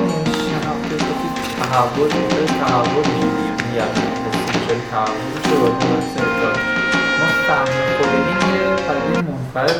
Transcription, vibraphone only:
0.25 F#3 C4 D#4 A#4
2.11 F#3 C4 D#4 C5
3.04 F#3 C4 D#4 A#4
3.22 F#3 C4 D#4 A#4
5.44 F#3 C4 D#4 F#4
5.81 F#3 C4 D#4 A#4
6.18 F3 A#3 C#4 A#4
8.03 F3 A#3 C#4 C5
8.97 F3 A#3 C#4 A#4
9.14 F3 A#3 C#4 A#4

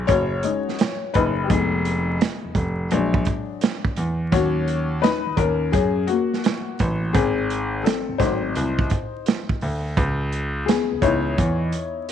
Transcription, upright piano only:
Already playing: G#4
0.07 F#4 C#5
0.43 G#3 C#4 D#4
1.14 D#4 B4
1.44 G4
1.48 G#3 B3 D#4 G#4
2.91 F#3 G#3 D4
4.32 F#3 A#3 C#4 F#4 C#5
5.02 D#4 B4
5.37 C#4 A#4
5.72 C#4 G#4
6.07 A#3 F#4
7.13 C4 G#4
7.84 C4 A4
8.18 F#3 A3 C4 D#4 C5
10.66 B3 G#4
11.02 E3 B3 D#4 E4 C#5

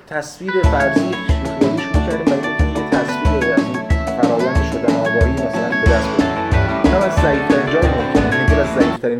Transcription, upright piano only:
0.64 C#5 E5 A5
0.81 E5
0.97 E5 G5
1.13 C#5 E5 B5
1.28 C#5 E5 A5
1.44 C#5 E5 A5
1.62 C#5 E5 B5
1.78 C#5 E5 A5
1.95 D5 F#5 A5
2.11 D5 F#5 B5
2.27 D5 F#5 A5
2.44 D5 F#5 A5
2.60 D5 F#5 A5
2.75 D5 F#5 B5
2.92 D5 F#5 B5
3.08 D5 F#5 A5
3.25 C#5 E5 A5
3.41 C#5 E5 F#5
3.58 C#5 E5 A5
3.74 C#5 E5 A5
3.90 C#5 E5 A5
4.06 C#5 E5 F#5
4.22 C#5 E5 A5
4.39 C#5 E5 A5
4.55 C#5 E5 A5
4.71 C#5 E5 A5
4.87 C#5 E5 A5
5.04 C#5 E5 A5
5.21 C#5 E5 A5
5.37 C#5 E5 A5
5.53 C#5 E5 A5
5.70 C#5 E5 A5
5.87 C#5 E5 A5
6.03 C#5 E5 A5
6.20 C#5 E5 A5
6.35 C#5 E5 A5
6.51 C#5 E5 A5
6.67 C#5 E5 A5
6.84 C#5 E5 A5
7.00 C#5 E5 B5
7.16 D5 F#5 A5
7.33 D5
7.49 D5 F#5 A5
7.65 D5 F#5 A5
7.82 D5 F#5 A5
7.98 D5 F#5 B5
8.15 D5 F#5 A5
8.31 D5 F#5 A5
8.48 C#5 E5 A5
8.65 E5 A5
8.82 G5

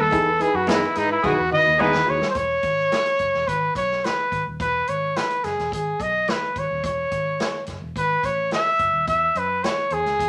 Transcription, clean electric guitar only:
0.67 E3 B3 D#4 G#4
1.79 E3 B3 D#4 G#4

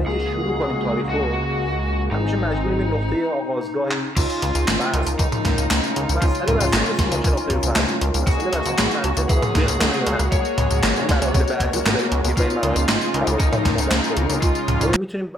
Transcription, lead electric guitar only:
0.06 G#4
1.09 F#4
2.11 D#4
4.17 F4
5.19 D#4
6.22 F4
8.27 F#4
9.29 G#4
10.32 C#5
12.37 F4
13.40 D#4
14.42 F4

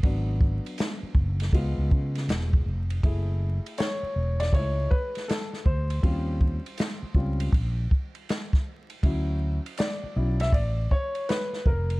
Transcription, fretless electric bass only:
0.04 G#1
1.03 muted fretless electric bass stroke
1.15 F#1
1.53 C#2
1.78 C#2
1.92 C#3
2.28 E1
2.66 F1
3.04 F#1
4.03 muted fretless electric bass stroke
4.16 E1
4.53 C#2
5.66 D2
6.03 D#2
7.03 muted fretless electric bass stroke
7.15 C#2
7.53 A#1
9.03 D2
10.03 muted fretless electric bass stroke
10.16 B1
10.53 A1
11.66 F1

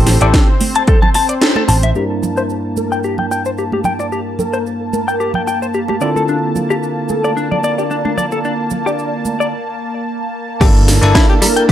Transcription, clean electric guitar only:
0.22 D5
0.76 A5
0.88 A4
1.02 A5
1.15 A5
1.29 D5
1.42 A4
1.56 A4
1.69 A5
1.83 E5
1.96 G4
2.37 C5
2.92 G5
3.04 G4
3.19 G5
3.31 G5
3.46 C5
3.58 G4
3.73 G4
3.85 G5
4.00 D5
4.12 G4
4.53 C5
5.08 G5
5.20 G4
5.35 G5
5.47 G5
5.62 C5
5.74 G4
5.89 G4
6.01 D5
6.16 A4
6.29 D4
6.70 G4
7.24 D5
7.37 D4
7.51 D5
7.64 D5
7.78 G4
7.91 D4
8.05 D4
8.18 D5
8.32 A4
8.45 D4
8.86 G4
9.40 D5
10.61 G4
11.15 E4
11.29 G4
11.42 G3
11.56 G5

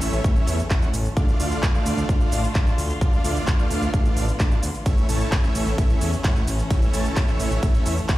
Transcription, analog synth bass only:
0.01 A1
0.13 A1
0.24 A1
0.47 E2
0.71 A1
0.94 A1
1.17 D2
1.40 D2
1.63 D2
1.86 D2
1.97 D2
2.09 D2
2.32 A1
2.55 D2
2.78 D2
3.01 D2
3.24 D2
3.48 D2
3.71 D2
3.82 D2
3.94 D2
4.17 A1
4.40 D2
4.63 D2
4.86 A1
5.09 A1
5.32 A1
5.55 A1
5.67 A1
5.78 A1
6.01 E2
6.24 A1
6.48 A1
6.71 A1
6.94 A1
7.17 A1
7.40 A1
7.51 A1
7.63 A1
7.86 E2
8.09 A1

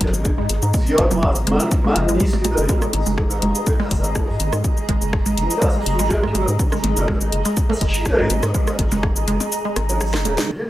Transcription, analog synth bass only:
0.01 F#1
0.14 G#1
0.38 G#2
0.50 G#1
0.62 G#2
0.98 G#1
1.11 F#1
1.36 G#1
1.47 F#1
1.96 F#1
2.09 G#1
2.33 G#1
2.45 A#1
2.58 F#1
2.94 G#1
3.06 F#1
3.31 G#1
3.42 F#1
3.91 F#1
4.04 G#1
4.28 G#2
4.40 G#1
4.53 G#2
4.89 G#1
5.01 F#1
5.26 G#1
5.37 F#1
5.86 F#1
5.99 G#1
6.23 G#2
6.35 G#1
6.48 G#2
6.84 G#1
6.97 F#1
7.21 G#1
7.32 F#1
7.81 F#1
7.94 G#1
8.18 G#2
8.30 G#1
8.43 G#2
8.79 G#1
8.92 F#1
9.16 G#1
9.27 F#1
9.76 G#1
10.14 F#1
10.25 D#1

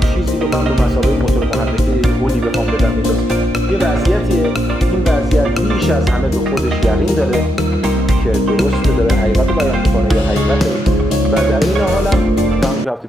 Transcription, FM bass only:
Already playing: C2
0.53 C2
0.78 C2
1.03 C2
1.28 C2
1.53 C2
1.78 A1
2.04 A#1
2.54 A#1
2.79 A#1
3.04 A#1
3.30 A#1
3.55 A#1
3.80 A1
4.05 A#1
4.56 A#1
4.81 A#1
5.06 A#1
5.31 A#1
5.57 A#1
5.82 D#2
6.58 D#2
6.83 D#2
7.08 D#2
7.33 D#2
7.58 D#2
7.84 C2
8.59 C2
8.84 C2
9.10 F1
9.35 F1
9.60 F1
9.85 C2
10.11 C#2
10.36 C#2
10.86 C#2
11.11 C#2
11.37 C#2
11.62 C#2
11.87 E1
12.12 F1
12.38 F1

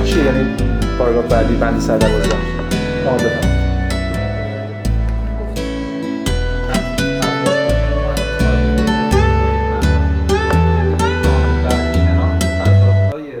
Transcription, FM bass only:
Already playing: A1
0.59 G1
1.30 F#1
2.01 E1
3.43 B1
4.85 A1
6.27 E1
7.69 A1
8.40 B1
9.11 C#2
9.82 D2
10.53 E2
11.24 D2
11.95 E2
12.65 G2

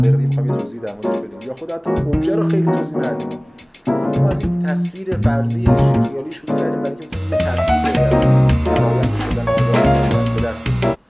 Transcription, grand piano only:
0.49 F#3 G#3 A#3 C#4 G#4
1.03 F#3 G#3 A#3 C#4 F4
1.85 E3 G#3 A#3 C#4 F#4
2.67 D#3 A#3 B3 C#4 F#4
2.94 D#3 A#3 B3 C#4 F#4
3.87 C#3 G3 A#3 C4 E4
4.03 D3 G#3 B3 C#4 F4
5.67 F#3 G#3 A#3 C#4 F4
6.48 D3 G#3 B3 C#4 F4
7.32 D#5
7.58 E5
7.69 F#5
7.97 D#5
8.11 F#3 A#3 C4 D#4
8.66 F#3 A3 D#4 F4
9.47 C#5
9.73 G#3 A#3 C#4 F4 E5
9.82 E5
9.86 F5
10.14 C#5
10.82 G3 A#3 C#4 E4

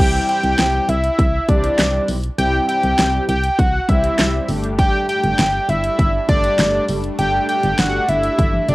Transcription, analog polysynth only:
0.00 G3 C4 E4 G4
1.49 G3 C4 E4 G4
2.39 G3 C4 E4 G4
3.88 G3 C4 E4 G4
4.48 G3 A3 D4 G4
6.29 G3 A3 D4 G4
7.19 G3 A3 D4 G4
8.69 G3 A3 D4 G4

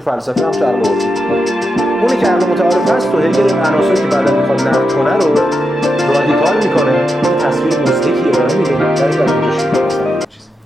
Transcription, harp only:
0.36 F4
0.67 G4
0.83 A4
1.15 A#4
1.31 F4
1.62 G4
1.78 A4
2.08 A#4
2.24 F4
2.55 G4
2.72 A4
3.03 C5
3.18 E4
3.49 G4
3.65 A#4
3.95 C5
4.11 E4
4.43 G4
4.59 A#4
4.89 C5
5.05 E4
5.36 A4
5.52 A#4
5.83 D5
5.98 F4
6.30 A4
6.46 A#4
6.78 D5
6.93 F4
7.24 A4
7.39 A#4
7.71 D5
7.86 F4
8.17 G4
8.33 A#4
8.65 C5
8.80 F4
9.11 G4
9.27 A#4
9.42 A#4
9.58 F5
9.73 F4
9.90 G5
10.05 D#5
10.21 F4

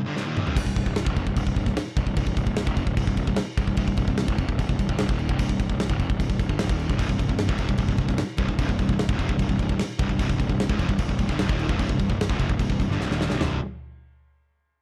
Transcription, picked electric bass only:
0.56 C1
0.66 C1
0.76 C1
0.86 C1
1.06 C#1
1.16 F1
1.27 C1
1.36 C1
1.46 C1
1.56 C1
1.66 C1
1.97 C1
2.06 C1
2.17 C1
2.27 C1
2.36 C1
2.46 C1
2.67 C#1
2.77 F1
2.86 C1
2.97 C1
3.07 C1
3.18 C1
3.27 C1
3.57 C1
3.67 C1
3.77 C1
3.87 C1
3.97 C1
4.08 C1
4.28 C#1
4.38 F1
4.48 C1
4.59 C1
4.69 C1
4.79 C1
4.89 G1
4.99 C1
5.09 D#1
5.29 C1
5.39 C1
5.49 C1
5.59 C1
5.70 C1
5.90 C#1
5.99 F1
6.09 C1
6.19 C1
6.29 C1
6.39 C1
6.49 G1
6.62 C1
6.70 D#1
6.89 C1
6.99 C1
7.09 C1
7.19 C1
7.29 C1
7.49 C#1
7.59 F1
7.69 C1
7.78 C1
7.88 C1
7.98 C1
8.09 C1
8.38 C1
8.49 C1
8.59 C1
8.68 C1
8.79 C1
8.89 C1
9.09 C#1
9.18 F1
9.29 C1
9.39 C1
9.49 C1
9.59 C1
9.69 C1
9.99 C1
10.10 C1
10.19 C1
10.29 C1
10.39 C1
10.50 C1
10.69 C#1
10.79 F1
10.89 C1
10.98 C1
11.09 C1
11.19 C1
11.29 G1
11.40 C1
11.49 D#1
11.69 C1
11.80 C1
11.90 C1
12.00 C1
12.10 C1
12.30 C#1
12.39 F1
12.49 C1
12.59 C1
12.70 C1
12.79 C1
12.89 G1
13.00 C1
13.10 D#1
13.30 C1
13.39 C1

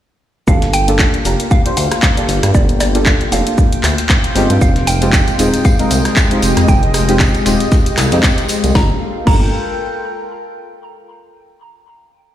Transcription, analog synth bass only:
0.48 G1
1.25 F1
1.77 D2
2.29 G1
2.43 G2
2.55 G1
3.32 F1
3.84 D2
4.36 G1
4.50 G2
4.61 F1
5.39 D#1
5.91 C2
6.42 F1
6.57 F2
6.68 F1
7.46 D#1
7.98 C2
8.12 F2
8.64 C2
8.75 G1
9.27 G1

